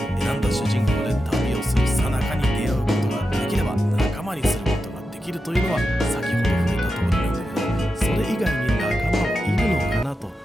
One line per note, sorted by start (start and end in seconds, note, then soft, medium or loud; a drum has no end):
0.00 5.52 G#3 medium
0.00 0.12 C#4 soft
0.00 5.52 C#4 medium
0.00 0.12 F#4 soft
0.00 0.12 A#4 medium
0.00 0.40 A#4 medium
0.00 5.52 F5 medium
0.09 0.27 F#1 medium
0.21 0.65 A#2 medium
0.21 0.65 D#3 medium
0.21 0.65 G#3 medium
0.21 0.34 B3 medium
0.21 0.34 C#4 medium
0.21 0.65 C#4 medium
0.21 0.34 F#4 medium
0.21 0.65 G#4 medium
0.21 0.34 A#4 medium
0.21 snare soft
0.21 closed hi-hat medium
0.42 0.52 F#1 loud
0.42 0.57 C#4 soft
0.42 0.57 F#4 soft
0.42 0.56 A#4 medium
0.42 0.65 B4 loud
0.42 kick medium
0.42 snare soft
0.42 closed hi-hat medium
0.65 0.89 G#2 medium
0.65 0.79 B3 medium
0.65 0.79 C#4 medium
0.65 0.79 F#4 medium
0.65 0.79 A#4 medium
0.65 1.07 C#5 medium
0.65 closed hi-hat medium
0.87 0.97 G#1 medium
0.87 1.17 A#2 medium
0.87 1.17 D#3 medium
0.87 1.17 G#3 medium
0.87 1.01 B3 medium
0.87 1.17 C#4 medium
0.87 1.01 C#4 medium
0.87 1.17 D#4 medium
0.87 1.01 F#4 medium
0.87 1.02 A#4 medium
0.87 kick loud
0.87 closed hi-hat medium
0.99 muted fingered electric bass stroke soft
1.10 1.20 B1 medium
1.10 closed hi-hat medium
1.20 1.30 D#2 loud
1.31 1.51 B1 loud
1.31 1.61 A#2 medium
1.31 1.61 D#3 medium
1.31 1.61 G#3 medium
1.31 1.45 B3 medium
1.31 1.61 C#4 medium
1.31 1.46 C#4 medium
1.31 1.61 F#4 loud
1.31 1.46 F#4 medium
1.31 1.46 A#4 medium
1.31 snare loud
1.31 closed hi-hat medium
1.54 1.68 C#4 soft
1.54 1.68 F#4 medium
1.54 1.68 A#4 medium
1.54 closed hi-hat medium
1.66 2.01 B1 medium
1.76 2.21 A#2 medium
1.76 2.21 D#3 medium
1.76 2.21 G#3 medium
1.76 1.90 B3 medium
1.76 1.90 C#4 medium
1.76 2.21 C#4 medium
1.76 1.90 F#4 loud
1.76 2.21 F#4 medium
1.76 1.90 A#4 loud
1.76 kick loud
1.76 closed hi-hat medium
1.98 2.17 G#1 loud
1.98 2.13 C#4 soft
1.98 2.12 F#4 medium
1.98 2.12 A#4 medium
1.98 2.20 D#5 medium
1.98 kick medium
1.98 closed hi-hat medium
2.20 2.34 B3 medium
2.20 2.35 C#4 medium
2.20 2.35 F#4 medium
2.20 2.35 A#4 medium
2.20 2.42 F#5 medium
2.20 kick medium
2.20 snare soft
2.20 closed hi-hat medium
2.32 2.41 F#1 loud
2.42 2.53 G#1 medium
2.42 2.72 A#2 medium
2.42 2.72 D#3 medium
2.42 2.72 G#3 medium
2.42 2.56 B3 medium
2.42 2.72 C#4 medium
2.42 2.56 C#4 medium
2.42 2.72 F4 loud
2.42 2.57 F#4 loud
2.42 2.57 A#4 loud
2.42 kick loud
2.42 closed hi-hat medium
2.65 2.74 B1 medium
2.65 snare soft
2.65 closed hi-hat medium
2.76 2.86 G#1 medium
2.76 2.89 G#4 medium
2.87 3.06 G#2 medium
2.87 3.17 A#2 medium
2.87 3.18 D#3 medium
2.87 3.17 G#3 medium
2.87 3.01 B3 medium
2.87 3.01 C#4 medium
2.87 3.17 C#4 medium
2.87 3.17 F4 medium
2.87 3.01 F#4 medium
2.87 3.00 F#4 medium
2.87 3.02 A#4 medium
2.87 snare loud
2.87 closed hi-hat medium
3.01 3.11 A#4 medium
3.09 3.24 C#4 soft
3.09 3.24 F#4 soft
3.09 3.23 A#4 soft
3.09 3.22 D#5 loud
3.09 muted fingered electric bass stroke soft
3.09 closed hi-hat medium
3.21 3.39 F#1 medium
3.21 3.33 F#5 loud
3.31 3.76 A#2 medium
3.31 3.76 D#3 medium
3.31 3.76 G#3 medium
3.31 3.46 B3 medium
3.31 3.76 C#4 medium
3.31 3.46 C#4 medium
3.31 3.67 F#4 medium
3.31 3.46 F#4 medium
3.31 3.46 A#4 medium
3.31 3.44 F5 medium
3.31 closed hi-hat medium
3.43 3.55 C#5 medium
3.43 muted fingered electric bass stroke soft
3.54 3.64 F#1 loud
3.54 3.68 C#4 soft
3.54 3.68 F#4 soft
3.54 3.68 A#4 medium
3.54 3.67 A#4 medium
3.54 kick medium
3.54 snare soft
3.54 closed hi-hat medium
3.68 3.78 F#4 medium
3.76 3.99 G#2 medium
3.76 3.89 F4 medium
3.76 closed hi-hat medium
3.90 3.97 B3 medium
3.98 4.08 G#1 medium
3.98 4.06 F#3 medium
3.98 4.06 G#3 medium
3.98 4.06 B3 medium
3.98 4.06 D#4 medium
3.98 4.07 D#4 loud
3.98 4.06 F#4 medium
3.98 4.07 F#4 medium
3.98 4.06 G#4 medium
3.98 4.07 G#4 loud
3.98 kick medium
3.98 snare medium
4.43 4.53 G#1 loud
4.43 4.51 F#3 loud
4.43 4.51 G#3 loud
4.43 4.51 B3 loud
4.43 4.51 D#4 medium
4.43 4.51 D#4 loud
4.43 4.51 F#4 medium
4.43 4.51 F#4 loud
4.43 4.51 G#4 medium
4.43 4.51 G#4 loud
4.43 kick medium
4.43 snare medium
4.65 4.75 G#1 loud
4.65 4.73 F#3 medium
4.65 4.73 G#3 loud
4.65 4.73 B3 medium
4.65 4.73 D#4 loud
4.65 4.74 D#4 loud
4.65 4.73 F#4 medium
4.65 4.74 F#4 loud
4.65 4.73 G#4 loud
4.65 4.73 G#4 medium
4.65 kick medium
4.65 snare medium
5.55 5.65 A#1 medium
5.55 5.85 A#2 medium
5.55 5.85 D#3 medium
5.55 5.69 G#3 medium
5.55 5.85 G#3 medium
5.55 7.10 A#3 medium
5.55 7.10 C#4 medium
5.55 5.69 C#4 medium
5.55 5.85 C#4 medium
5.55 5.69 F4 medium
5.55 5.85 F4 medium
5.55 5.69 A#4 medium
5.55 5.68 F5 medium
5.55 kick loud
5.55 crash medium
5.68 5.77 D#5 medium
5.77 5.86 A#1 medium
5.77 6.01 C#5 medium
5.77 closed hi-hat medium
5.88 6.06 A#1 medium
6.00 6.29 A#2 medium
6.00 6.29 D#3 medium
6.00 6.13 G#3 soft
6.00 6.30 G#3 medium
6.00 6.14 C#4 soft
6.00 6.30 C#4 medium
6.00 6.14 F4 soft
6.00 6.30 G#4 medium
6.00 6.23 A#4 medium
6.00 6.14 A#4 medium
6.00 snare loud
6.00 closed hi-hat medium
6.23 6.75 C#5 medium
6.23 closed hi-hat medium
6.33 6.42 A#2 medium
6.44 6.68 F2 medium
6.44 6.89 A#2 medium
6.44 6.89 D#3 medium
6.44 6.58 G#3 medium
6.44 6.89 G#3 soft
6.44 6.58 C#4 medium
6.44 6.89 C#4 medium
6.44 6.58 F4 medium
6.44 6.89 G#4 medium
6.44 6.58 A#4 medium
6.44 kick loud
6.44 closed hi-hat medium
6.66 6.85 A#1 medium
6.66 6.81 C#4 soft
6.66 6.81 F4 soft
6.66 6.80 A#4 medium
6.66 closed hi-hat medium
6.79 6.90 B4 medium
6.89 7.03 G#3 medium
6.89 7.03 C#4 medium
6.89 7.03 F4 medium
6.89 7.03 A#4 medium
6.89 7.12 A#4 medium
6.89 closed hi-hat medium
7.01 7.14 F2 medium
7.11 7.30 A1 medium
7.11 7.41 C#3 medium
7.11 7.42 F#3 medium
7.11 7.25 G#3 medium
7.11 8.66 A3 medium
7.11 7.41 B3 medium
7.11 8.66 C#4 medium
7.11 7.25 C#4 medium
7.11 7.41 E4 medium
7.11 7.26 E4 medium
7.11 7.26 G#4 medium
7.11 8.50 A4 medium
7.11 7.42 A4 medium
7.11 kick loud
7.11 closed hi-hat medium
7.34 closed hi-hat medium
7.56 7.86 C#3 medium
7.56 7.86 F#3 medium
7.56 7.70 G#3 soft
7.56 7.86 B3 medium
7.56 7.70 C#4 medium
7.56 7.86 E4 medium
7.56 7.70 E4 medium
7.56 7.71 G#4 medium
7.56 7.86 A4 medium
7.56 snare medium
7.56 closed hi-hat medium
7.68 7.77 A1 medium
7.79 7.88 G#1 medium
7.79 7.93 C#4 soft
7.79 7.93 E4 soft
7.79 7.92 G#4 medium
7.79 closed hi-hat medium
8.00 8.20 A1 medium
8.00 8.46 C#3 medium
8.00 8.46 F#3 medium
8.00 8.14 G#3 medium
8.00 8.46 B3 medium
8.00 8.14 C#4 medium
8.00 8.15 E4 medium
8.00 8.46 E4 medium
8.00 8.15 G#4 medium
8.00 8.46 A4 medium
8.00 kick loud
8.00 closed hi-hat medium
8.23 8.37 C#4 soft
8.23 8.37 E4 soft
8.23 8.37 G#4 soft
8.23 closed hi-hat medium
8.45 8.59 G#3 medium
8.45 8.59 C#4 medium
8.45 8.60 E4 medium
8.45 8.60 G#4 medium
8.45 8.78 C#5 medium
8.45 kick medium
8.45 snare soft
8.45 closed hi-hat medium
8.68 8.78 G#1 medium
8.68 8.82 F3 medium
8.68 8.98 F3 medium
8.68 8.98 A#3 medium
8.68 8.82 B3 medium
8.68 8.98 D#4 medium
8.68 8.82 D#4 medium
8.68 10.03 F4 medium
8.68 10.03 G#4 medium
8.68 8.98 G#4 medium
8.68 10.03 A#4 medium
8.68 8.82 A#4 medium
8.68 8.98 C#5 medium
8.68 kick loud
8.68 closed hi-hat medium
8.79 8.91 D#5 medium
8.79 muted fingered electric bass stroke soft
8.91 9.00 G#1 medium
8.91 9.22 F5 loud
8.91 closed hi-hat soft
9.02 9.20 G#1 medium
9.13 9.26 F3 medium
9.13 9.43 F3 medium
9.13 9.43 A#3 medium
9.13 9.27 B3 medium
9.13 9.27 D#4 medium
9.13 9.43 D#4 medium
9.13 9.43 G#4 medium
9.13 9.27 A#4 medium
9.13 9.43 B4 medium
9.13 snare loud
9.13 closed hi-hat medium
9.25 9.36 D#5 medium
9.35 9.49 B3 soft
9.35 9.49 D#4 soft
9.35 9.49 A#4 soft
9.35 9.58 F#5 medium
9.35 closed hi-hat medium
9.47 9.56 G#2 medium
9.58 9.83 D#2 medium
9.58 9.71 F3 medium
9.58 10.02 F3 medium
9.58 10.03 A#3 medium
9.58 9.71 B3 medium
9.58 9.71 D#4 medium
9.58 10.02 D#4 medium
9.58 10.03 G#4 medium
9.58 9.72 A#4 medium
9.58 10.03 D#5 medium
9.58 9.93 F5 loud
9.58 kick loud
9.58 closed hi-hat medium
9.79 9.99 G#1 medium
9.79 9.94 B3 soft
9.79 9.94 D#4 soft
9.79 9.93 A#4 medium
9.79 closed hi-hat medium
9.92 10.02 D#5 medium